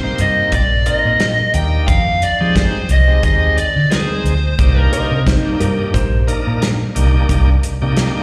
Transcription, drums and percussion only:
0.18 closed hi-hat
0.52 kick, closed hi-hat
0.86 closed hi-hat
1.20 snare, closed hi-hat
1.54 closed hi-hat
1.88 kick, closed hi-hat
2.22 closed hi-hat
2.56 kick, snare, closed hi-hat
2.89 closed hi-hat
3.23 kick, closed hi-hat
3.58 closed hi-hat
3.91 snare, closed hi-hat
4.26 closed hi-hat
4.59 kick, closed hi-hat
4.93 closed hi-hat
5.27 kick, snare, closed hi-hat
5.61 closed hi-hat
5.94 kick, closed hi-hat
6.28 closed hi-hat
6.62 snare, closed hi-hat
6.96 closed hi-hat
7.29 kick, closed hi-hat
7.63 closed hi-hat
7.97 snare, closed hi-hat

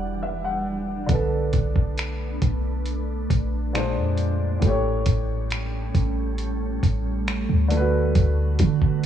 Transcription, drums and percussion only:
1.09 kick, closed hi-hat
1.53 kick, closed hi-hat
1.76 kick
1.97 finger snap, closed hi-hat
2.42 kick, closed hi-hat
2.85 closed hi-hat
3.30 kick, closed hi-hat
3.75 finger snap, closed hi-hat
4.18 closed hi-hat
4.62 kick, closed hi-hat
5.06 kick, closed hi-hat
5.51 finger snap, closed hi-hat
5.95 kick, closed hi-hat
6.38 closed hi-hat
6.83 kick, closed hi-hat
7.28 finger snap, closed hi-hat
7.71 closed hi-hat
8.15 kick, closed hi-hat
8.59 kick, closed hi-hat
8.82 kick

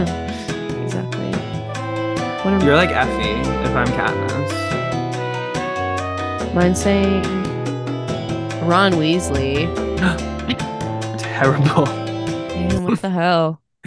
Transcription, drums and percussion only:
0.07 maracas
0.27 high conga, high timbale
0.48 high conga, high timbale, low timbale, maracas
0.69 high conga, maracas
0.90 high conga, high timbale, maracas
1.12 high conga, high timbale
1.33 high conga, high timbale, low timbale, maracas
1.53 high conga, maracas
1.75 high conga, high timbale, maracas
1.96 high conga
2.17 high conga, high timbale, low timbale, maracas
2.38 high conga, maracas
2.60 high conga, high timbale, maracas
2.81 high conga, high timbale
3.02 high conga, low timbale, maracas
3.22 high conga, high timbale, maracas
3.44 high conga, maracas
3.65 high conga, high timbale, maracas
3.86 high conga, high timbale, low timbale, maracas
4.07 high conga, maracas
4.29 high conga, high timbale, maracas
4.49 high conga, high timbale, maracas
4.70 high conga, high timbale, low timbale, maracas
4.92 high conga, maracas
5.12 high conga, high timbale, maracas
5.34 high conga
5.55 high conga, high timbale, low timbale, maracas
5.76 high conga, maracas
5.97 high conga, high timbale, maracas
6.19 high conga, high timbale
6.39 high conga, low timbale, maracas
6.61 high conga, high timbale, maracas
6.81 high conga, maracas
7.03 high conga, high timbale
7.24 high conga, high timbale, low timbale, maracas
7.45 high conga, maracas
7.66 high timbale, maracas
7.87 high conga, high timbale
8.08 high conga, low timbale, maracas
8.29 high conga, low timbale, maracas
8.50 high conga, high timbale, maracas
8.71 high conga, maracas
8.92 high conga, high timbale, low timbale, maracas
9.13 high conga, maracas
9.34 high conga, low conga, high timbale, maracas
9.56 high conga, low conga, high timbale
9.76 high conga, low timbale, maracas
9.97 high conga, high timbale, maracas
10.18 high conga, maracas
10.39 high conga, high timbale
10.59 high conga, high timbale, low timbale, maracas
10.81 high conga, maracas
11.02 high conga, high timbale, maracas
11.24 high conga, high timbale
11.44 high conga, high timbale, low timbale, maracas
11.65 high conga, maracas
11.86 high conga, high timbale, maracas
12.07 high conga
12.27 high conga, high timbale, low timbale, maracas
12.48 high conga, maracas
12.69 high conga, low conga, high timbale, maracas

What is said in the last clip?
exactly. What are You're like Effie if I'm Katniss. mine saying? Ron Weasley. Terrible. Damn, what the hell?